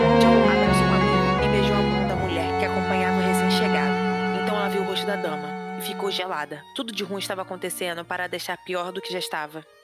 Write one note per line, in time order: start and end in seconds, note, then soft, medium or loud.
0.00 0.66 D#2 medium
0.00 0.45 A#3 loud
0.00 0.44 A#4 medium
0.00 0.66 C5 medium
0.12 0.29 C4 medium
0.23 0.40 F#4 medium
0.34 0.51 G#4 medium
0.43 0.68 G#3 medium
0.43 0.68 G#4 medium
0.43 0.62 C5 medium
0.56 0.67 F#5 medium
0.66 1.36 C#2 medium
0.66 1.03 F#3 loud
0.66 1.03 F#4 medium
0.66 1.40 C#5 medium
0.78 0.97 B3 medium
0.90 1.09 F#4 medium
1.01 1.14 G#3 medium
1.01 1.15 G#4 medium
1.01 1.21 G#4 medium
1.12 1.37 F#3 medium
1.12 1.38 F#4 medium
1.12 1.33 B4 medium
1.26 1.38 F#5 medium
1.38 2.14 C#2 medium
1.38 2.14 G#3 medium
1.38 2.14 G#4 medium
1.38 1.92 B4 medium
1.51 1.71 B3 soft
1.64 1.84 F4 medium
1.77 1.98 G#4 soft
1.89 2.11 B4 soft
2.04 2.16 F5 medium
2.16 6.75 F#2 soft
2.16 6.08 F#3 medium
2.16 6.08 A4 medium
2.16 6.08 F#5 medium
2.23 6.81 F#3 medium
2.30 6.85 C#4 medium
2.37 6.88 F#4 medium
2.44 6.92 A4 soft
2.51 6.95 F#5 soft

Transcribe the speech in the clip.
John abraçou o amigo e beijou a mão da mulher que acompanhava o recém-chegado. Então ela viu o rosto da dama e ficou gelada. Tudo de ruim estava acontecendo para deixar pior do que já estava.